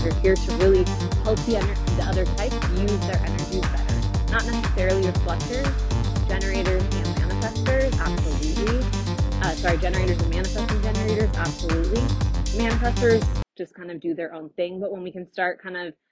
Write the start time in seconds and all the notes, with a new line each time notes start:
Already playing: G2 G3 A#3 D4
0.11 G2 A#4, kick, closed hi-hat, tambourine, shaker
0.24 F2, closed hi-hat, tambourine
0.36 G1, open hi-hat, shaker
0.49 A#3, snare, closed hi-hat, tambourine
0.61 G1, kick, snare, clap, closed hi-hat, tambourine, shaker
0.74 G2 G3, snare, closed hi-hat, tambourine
0.86 G3, open hi-hat, shaker
1.00 F3, closed hi-hat, tambourine
1.12 G1 G2, kick, closed hi-hat, tambourine, shaker
1.25 G2, closed hi-hat, tambourine
1.37 D3, open hi-hat
1.50 G1, closed hi-hat, tambourine
1.62 G1, kick, snare, clap, closed hi-hat, tambourine, shaker
1.75 closed hi-hat, tambourine
1.87 G2 A#2, kick, open hi-hat, shaker
2.01 G2, closed hi-hat, tambourine
2.13 G2, kick, closed hi-hat, tambourine, shaker
2.26 F2, closed hi-hat, tambourine
2.38 G1, open hi-hat, shaker
2.51 A#3, closed hi-hat, tambourine
2.62 G1, kick, snare, clap, closed hi-hat, tambourine, shaker
2.76 G2 G3, closed hi-hat, tambourine
2.88 G3, open hi-hat, shaker
3.02 F3, closed hi-hat, tambourine
3.13 G1 G2, kick, closed hi-hat, tambourine, shaker
3.27 G2, closed hi-hat, tambourine
3.39 D3, open hi-hat, shaker
3.52 G1, closed hi-hat, tambourine
3.64 G1, kick, snare, clap, closed hi-hat, tambourine, shaker
3.77 closed hi-hat, tambourine
3.89 G2 A#2, kick, open hi-hat, shaker
4.02 G2, closed hi-hat, tambourine
4.14 G2 A4, kick, closed hi-hat, tambourine, shaker
4.28 F2, closed hi-hat, tambourine
4.39 G1, open hi-hat, shaker
4.53 A#3, snare, closed hi-hat, tambourine
4.64 G1, kick, snare, clap, closed hi-hat, tambourine, shaker
4.78 G2 G3, snare, closed hi-hat, tambourine
4.90 G3, open hi-hat, shaker
5.02 F3, closed hi-hat, tambourine
5.15 G1 G2, kick, closed hi-hat, tambourine, shaker
5.28 G2, closed hi-hat, tambourine
5.40 D3, open hi-hat
5.53 G1, closed hi-hat, tambourine
5.65 G1, kick, snare, clap, closed hi-hat, tambourine, shaker
5.78 closed hi-hat, tambourine
5.91 G2 A#2, kick, open hi-hat, shaker
6.04 G2, closed hi-hat, tambourine
6.16 G2, kick, closed hi-hat, tambourine, shaker
6.29 F2, closed hi-hat, tambourine
6.41 G1, open hi-hat, shaker
6.54 A#3, closed hi-hat, tambourine
6.66 G1, kick, snare, clap, closed hi-hat, tambourine, shaker
6.80 G2 G3, kick, closed hi-hat, tambourine
6.92 G3, open hi-hat, shaker
7.05 F3, closed hi-hat, tambourine
7.17 G1 G2, kick, closed hi-hat, tambourine, shaker
7.30 G2, closed hi-hat, tambourine
7.42 A#2, open hi-hat, shaker
7.55 G2, closed hi-hat, tambourine
7.67 G3, kick, snare, clap, closed hi-hat, tambourine, shaker
7.80 snare, closed hi-hat, tambourine, shaker
7.92 D1 G2, kick, open hi-hat, shaker
8.05 F3, closed hi-hat, tambourine
8.17 G2 C5, kick, closed hi-hat, crash, tambourine, shaker
8.31 F2, closed hi-hat, tambourine
8.42 G1, open hi-hat, shaker
8.56 A#3, snare, closed hi-hat, tambourine
8.68 G1, kick, snare, clap, closed hi-hat, tambourine, shaker
8.81 G2 G3, snare, closed hi-hat, tambourine
8.93 G3, open hi-hat, shaker
9.06 F3, closed hi-hat, tambourine
9.18 G1 G2, kick, closed hi-hat, tambourine, shaker
9.32 G2, closed hi-hat, tambourine
9.43 D3, open hi-hat
9.57 G1, closed hi-hat, tambourine
9.68 G1, kick, snare, clap, closed hi-hat, tambourine, shaker
9.82 closed hi-hat, tambourine
9.94 G2 A#2, kick, open hi-hat, shaker
10.07 G2, closed hi-hat, tambourine
10.19 G2, kick, closed hi-hat, tambourine, shaker
10.33 F2, closed hi-hat, tambourine
10.44 G1, open hi-hat, shaker
10.58 A#3, closed hi-hat, tambourine
10.70 G1, kick, snare, clap, closed hi-hat, tambourine, shaker
10.83 G2 G3, closed hi-hat, tambourine
10.95 G3, open hi-hat, shaker
11.08 F3, closed hi-hat, tambourine
11.20 G1 G2, kick, closed hi-hat, tambourine, shaker
11.34 G2, closed hi-hat, tambourine
11.45 D3, open hi-hat, shaker
11.59 G1, closed hi-hat, tambourine
11.70 G1, kick, snare, clap, closed hi-hat, tambourine, shaker
11.84 closed hi-hat, tambourine
11.95 G2 A#2, kick, open hi-hat, shaker
12.09 G2, closed hi-hat, tambourine
12.21 G2, kick, closed hi-hat, tambourine, shaker
12.34 F2, closed hi-hat, tambourine
12.46 G1, open hi-hat, shaker
12.60 A#3, snare, closed hi-hat, tambourine
12.71 G1, kick, snare, clap, closed hi-hat, tambourine, shaker
12.84 G2 G3, snare, closed hi-hat, tambourine
12.97 G3, open hi-hat, shaker
13.10 F3, closed hi-hat, tambourine
13.21 G1 G2, kick, closed hi-hat, tambourine, shaker
13.35 G2, closed hi-hat, tambourine